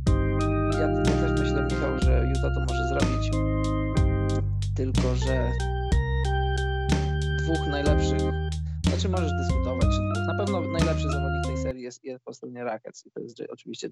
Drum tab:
HH |xxxxxxxxxxxx|xxxxxxxxxxxx|xxxxxxxxxxxx|
SD |---o-o---o--|---o-----o--|---o-----o--|
BD |o-----o-----|o-----o-----|o----oo-----|